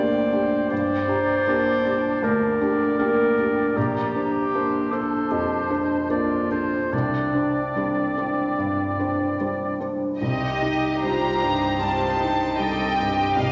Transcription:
Already playing: felt piano D2 A#3 D4 G4, oboe C5, clarinet D5, flute G5
0.32 felt piano D4 G4
0.70 felt piano G2, clarinet C5, oboe D5, flute G5
1.08 felt piano D4 G4, flute A#5
1.47 felt piano A#3 D4 G4, flute A5
1.84 felt piano D4 G4
2.22 felt piano D2, clarinet A#4, oboe D5
2.61 felt piano D4 G4
2.99 felt piano A#3 D4 G4, clarinet A#4, flute G5
3.38 felt piano D4 G4, flute G5
3.75 felt piano A#1, clarinet G4, flute A#5
4.15 felt piano D4 C5, flute A#5
4.53 felt piano A#3 D4 C5, oboe C5, flute A5
4.91 felt piano D4 C5, clarinet A4, oboe C5
5.31 felt piano F2, clarinet G4
5.70 felt piano D4 C5
6.10 felt piano A#3 D4 C5, clarinet F4, oboe D5
6.51 felt piano D4 C5, oboe C5
6.92 felt piano C2, clarinet D4, oboe D5, flute G5
7.34 felt piano D4 C5
7.75 felt piano G3 D4 C5, clarinet C4
8.17 felt piano D4 C5
8.58 felt piano G2
8.99 felt piano D4 C5
9.40 felt piano G3 D4 C5
9.80 felt piano D4 C5
10.19 double bass section C2, felt piano C2, viola section C4 D#4, violin section G4 D#5, cello section G4
10.61 viola section D#4, felt piano D#4
11.02 felt piano G3, viola section D4 F4, violin section G4 C5 A#5
11.43 felt piano G2, viola section D#4
11.80 felt piano G3, viola section C4 D#4, cello section F4, violin section C5 A5
12.20 viola section C4, cello section D#4, felt piano D#4
12.58 felt piano G3, cello section G4, violin section A4 D#5 G5
12.97 felt piano G2, violin section G4
13.34 felt piano C2, viola section C4 D#4, violin section G4 D#5 F5

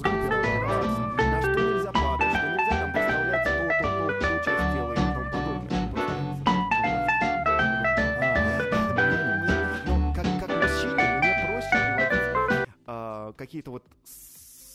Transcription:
0.05 upright bass G1, steel-string acoustic guitar C3 E3 A3 E4 A4, electric slide guitar G4, brush sweep, snare
0.31 electric slide guitar A4
0.43 upright bass A1, steel-string acoustic guitar C3 E3 A3 E4 A4, electric slide guitar B4, snare, hi-hat pedal
0.68 upright piano G3 A3 C4 E4 G4, electric slide guitar D5, snare
0.81 upright bass B1, steel-string acoustic guitar C3 E3 A3 E4 A4, brush sweep, snare
1.19 upright bass C2, steel-string acoustic guitar C3 E3 A3 E4 A4, electric slide guitar A4, snare, hi-hat pedal
1.44 electric slide guitar G4
1.57 upright bass B1, steel-string acoustic guitar G3 B3 E4 G4, electric slide guitar G4, brush sweep, snare
1.95 upright bass D2, steel-string acoustic guitar G3 B3 E4 G4, electric slide guitar B5, snare, hi-hat pedal
2.19 upright piano G3 B3 D4 E4 G4, electric slide guitar A5
2.33 upright bass F#2, steel-string acoustic guitar G3 B3 E4 G4, electric slide guitar G5, brush sweep, snare
2.59 electric slide guitar A5
2.69 upright bass E2, steel-string acoustic guitar G3 B3 E4 G4, electric slide guitar G5, snare, hi-hat pedal
2.94 upright piano G3 B3 D4 E4 A4, electric slide guitar E5, snare
3.07 upright bass B1, steel-string acoustic guitar G3 B3 E4 G4, electric slide guitar G5, brush sweep, snare
3.33 electric slide guitar E5
3.45 upright bass D2, steel-string acoustic guitar G3 B3 E4 G4, electric slide guitar D5, snare, hi-hat pedal
3.70 electric slide guitar E5
3.82 upright bass G2, steel-string acoustic guitar G3 B3 E4 G4, electric slide guitar D5, brush sweep, snare
4.09 electric slide guitar B4
4.20 upright bass E2, steel-string acoustic guitar G3 B3 E4 G4, electric slide guitar D5, snare, hi-hat pedal
4.46 upright piano A3 B3 D4 F#4 A4, electric slide guitar D5
4.58 upright bass D2, steel-string acoustic guitar D3 F#3 B3 F#4 A4, brush sweep, snare
4.96 upright bass C2, steel-string acoustic guitar D3 F#3 B3 F#4 A4, snare, hi-hat pedal
5.32 upright bass B1, steel-string acoustic guitar D3 F#3 B3 F#4 A4, brush sweep, snare
5.70 upright bass A1, steel-string acoustic guitar D3 F#3 B3 F#4 A4, snare, hi-hat pedal
5.95 upright piano A3 B3 D4 F#4 A4, muted upright bass stroke, snare
6.07 upright bass F#1, steel-string acoustic guitar D3 F#3 B3 F#4 A4, brush sweep, snare
6.46 upright bass A1, steel-string acoustic guitar D3 F#3 B3 F#4 A4, electric slide guitar B5, snare, hi-hat pedal
6.71 electric slide guitar A5, snare
6.84 upright bass B1, steel-string acoustic guitar D3 F#3 B3 F#4 A4, electric slide guitar F5, brush sweep, snare
7.08 electric slide guitar A5
7.20 upright bass D2, steel-string acoustic guitar D3 F#3 B3 F#4 A4, electric slide guitar F5, snare, hi-hat pedal
7.46 upright piano A3 C4 E4 G4 A4, electric slide guitar E5
7.58 upright bass C2, steel-string acoustic guitar C3 E3 A3 E4 A4, electric slide guitar G5, brush sweep, snare
7.84 electric slide guitar E5
7.97 upright bass D2, steel-string acoustic guitar C3 E3 A3 E4 A4, electric slide guitar D5, snare, hi-hat pedal
8.21 electric slide guitar E5, snare
8.35 upright bass E2, steel-string acoustic guitar C3 E3 A3 E4 A4, electric slide guitar D5, brush sweep, snare
8.60 electric slide guitar B4
8.72 upright bass F#2, steel-string acoustic guitar C3 E3 A3 E4 A4, electric slide guitar D5, snare, hi-hat pedal
8.96 upright piano B3 D4 E4 G4 B4, electric slide guitar G5, snare
9.10 upright bass G2, steel-string acoustic guitar G3 B3 E4 G4, brush sweep, snare
9.47 upright bass E2, steel-string acoustic guitar G3 B3 E4 G4, upright piano B3 D4 E4 G4 B4, snare, hi-hat pedal
9.73 snare
9.86 upright bass D2, steel-string acoustic guitar D3 F#3 B3 F#4 A4, brush sweep, snare
10.24 upright bass F#2, steel-string acoustic guitar D3 F#3 B3 F#4 A4, snare, hi-hat pedal
10.48 upright piano B3 D4 E4 G4 D5, snare
10.61 upright bass D2, steel-string acoustic guitar G3 B3 E4 G4, electric slide guitar B4 D5, brush sweep, snare
10.98 upright bass B1, steel-string acoustic guitar G3 B3 E4 G4, electric slide guitar D5 F#5, snare, hi-hat pedal
11.22 electric slide guitar E5 G5, snare
11.36 upright bass G1, steel-string acoustic guitar G3 B3 E4 G4, brush sweep, snare
11.72 upright bass A1, steel-string acoustic guitar G3 B3 E4 G4, electric slide guitar D5 F#5, snare, hi-hat pedal
11.98 electric slide guitar C5 E5, muted upright bass stroke, snare
12.10 upright bass B1, steel-string acoustic guitar G3 B3 E4 G4, electric slide guitar B4 D5, brush sweep, snare
12.35 electric slide guitar A4 C5
12.48 upright bass C2, steel-string acoustic guitar G3 B3 E4 G4, electric slide guitar G4 B4, snare, hi-hat pedal

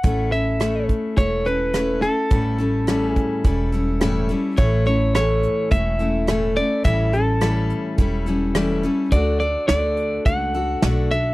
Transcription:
Already playing: clean electric guitar F#5
0.03 upright bass A1, steel-string acoustic guitar A3 C#4 E4 A4, kick, closed hi-hat
0.32 steel-string acoustic guitar C#4 E4 A4, clean electric guitar E5, closed hi-hat
0.60 steel-string acoustic guitar A3 C#4 E4 A4, cross-stick, closed hi-hat
0.89 kick, closed hi-hat
1.17 upright bass E1, steel-string acoustic guitar A3 C#4 E4 A4, clean electric guitar C#5, kick, closed hi-hat
1.45 steel-string acoustic guitar C#4 E4 A4, clean electric guitar B4, closed hi-hat
1.74 steel-string acoustic guitar A3 C#4 E4 A4, cross-stick, closed hi-hat
2.02 steel-string acoustic guitar C#4 E4 A4, clean electric guitar A4, closed hi-hat
2.30 upright bass A1, steel-string acoustic guitar A2 E3 G3 C#4 E4 A4, kick, closed hi-hat
2.58 steel-string acoustic guitar G3 C#4 E4 A4, closed hi-hat
2.87 steel-string acoustic guitar A2 E3 G3 C#4 E4 A4, cross-stick, closed hi-hat
3.09 clean electric guitar G#4
3.16 kick, closed hi-hat
3.44 upright bass E1, steel-string acoustic guitar G3 C#4 E4 A4, kick, closed hi-hat
3.72 steel-string acoustic guitar G3 C#4 E4 A4, closed hi-hat
4.01 steel-string acoustic guitar A2 E3 G3 C#4 E4 A4, cross-stick, closed hi-hat
4.29 steel-string acoustic guitar G3 C#4 E4 A4, closed hi-hat
4.57 upright bass A1, steel-string acoustic guitar A2 E3 A3 C#4 E4 A4, clean electric guitar C#5, kick, closed hi-hat
4.86 steel-string acoustic guitar A3 C#4 E4 A4, clean electric guitar C#5, closed hi-hat
5.15 steel-string acoustic guitar A2 E3 A3 C#4 E4 A4, clean electric guitar C#5, cross-stick, closed hi-hat
5.43 closed hi-hat
5.71 upright bass E1, steel-string acoustic guitar A3 C#4 E4 A4, clean electric guitar E5, kick, closed hi-hat
5.99 steel-string acoustic guitar A3 C#4 E4 A4, closed hi-hat
6.27 steel-string acoustic guitar A2 E3 A3 C#4 E4 A4, cross-stick, closed hi-hat
6.56 steel-string acoustic guitar A3 C#4 E4 A4, clean electric guitar D5, closed hi-hat
6.84 upright bass A1, steel-string acoustic guitar A2 E3 G3 C#4 E4 A4, clean electric guitar E5, kick, closed hi-hat
7.13 steel-string acoustic guitar G3 C#4 E4 A4, clean electric guitar A4, closed hi-hat
7.41 steel-string acoustic guitar A2 E3 G3 C#4 E4 A4, cross-stick, closed hi-hat
7.70 closed hi-hat
7.98 upright bass E1, steel-string acoustic guitar G3 C#4 E4 A4, kick, closed hi-hat
8.26 steel-string acoustic guitar G3 C#4 E4 A4, closed hi-hat
8.55 steel-string acoustic guitar A2 E3 G3 C#4 E4 A4, cross-stick, closed hi-hat
8.83 steel-string acoustic guitar G3 C#4 E4 A4, closed hi-hat
9.11 upright bass D2, steel-string acoustic guitar D3 A3 D4 F#4 A4, clean electric guitar D5, kick, closed hi-hat
9.40 steel-string acoustic guitar D4 F#4 A4, clean electric guitar D5, closed hi-hat
9.68 upright bass D2, steel-string acoustic guitar D3 A3 D4 F#4 A4, clean electric guitar D5, snare, closed hi-hat
9.97 closed hi-hat
10.25 upright bass C#2, steel-string acoustic guitar A3 D4 F#4 A4, clean electric guitar F#5, kick, closed hi-hat
10.54 steel-string acoustic guitar D4 F#4 A4, closed hi-hat
10.82 upright bass B1, steel-string acoustic guitar D3 A3 D4 F#4 A4, snare, closed hi-hat
11.11 steel-string acoustic guitar D4 F#4 A4, clean electric guitar E5, closed hi-hat

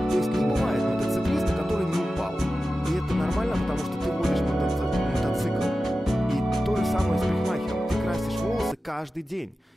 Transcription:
Already playing: nylon-string guitar B2 A3 D4 F#4, vibraphone D4 F#4 A4 B4 D5 F#5, violin section A4 F#5 D6 E6
0.10 snare, shaker
0.33 vibraphone D4 A4 B4 D5, kick, snare, shaker
0.55 upright bass A1, nylon-string guitar A2 F#3 C#4 E4, vibraphone C#4 F#4 A4 C#5, violin section F#5 C#6, kick, cross-stick, snare, shaker
0.78 vibraphone E4 A4 C#5 E5, snare, shaker
1.01 snare, shaker
1.24 upright bass E2, nylon-string guitar F#3 C#4 E4, kick, snare, shaker
1.46 upright bass E2, nylon-string guitar E3, kick, cross-stick, snare, shaker
1.69 upright bass E2, snare, shaker
1.93 nylon-string guitar F#3 C#4 E4, cross-stick, snare, shaker
2.16 kick, snare, shaker
2.39 upright bass D2, nylon-string guitar D3 F#3 B3 C#4, violin section B4, kick, snare, shaker
2.62 snare, shaker
2.85 cross-stick, snare, shaker
3.08 upright bass A1, nylon-string guitar F#3 B3 C#4, kick, snare, shaker
3.31 upright bass A1, nylon-string guitar A2, kick, snare, shaker
3.54 upright bass A1, nylon-string guitar F#3 B3 C#4, cross-stick, snare, shaker
3.77 snare, shaker
4.00 vibraphone E4 B4 C#5 E5, kick, snare, shaker
4.23 upright bass D2, nylon-string guitar D3 F#3 B3 C#4, vibraphone A4 B4 D5, violin section F#6, kick, cross-stick, snare, shaker
4.27 vibraphone D4
4.47 vibraphone F#4 C#5 D5 F#5, snare, shaker
4.69 snare, shaker
4.92 upright bass A1, nylon-string guitar F#3 B3 C#4, kick, snare, shaker
5.14 upright bass A1, nylon-string guitar A2, kick, cross-stick, snare, shaker
5.37 upright bass A1, vibraphone C#5, snare, shaker
5.61 nylon-string guitar F#3 B3 C#4, cross-stick, snare, shaker
5.84 kick, snare, shaker
6.06 upright bass B1, nylon-string guitar B2 A3 D4 F#4, violin section A3 B5 D6, vibraphone E5, kick, snare, shaker
6.29 vibraphone F#5, snare, shaker
6.52 vibraphone D5, cross-stick, snare, shaker
6.75 upright bass F#2, nylon-string guitar A3 D4 F#4, kick, snare, shaker
6.98 upright bass F#2, nylon-string guitar F#3, vibraphone B4, kick, snare, shaker
7.21 upright bass F#2, nylon-string guitar A3 D4 F#4, cross-stick, snare, shaker
7.44 snare, shaker
7.67 vibraphone C#5, kick, snare, shaker
7.90 upright bass A1, nylon-string guitar A3 C#4 G#4 B4, violin section G#5 C#6, kick, cross-stick, snare, shaker
8.13 snare, shaker
8.36 vibraphone E5, snare, shaker
8.58 upright bass E2, nylon-string guitar C#4 G#4 B4, vibraphone F#5, kick, snare, shaker

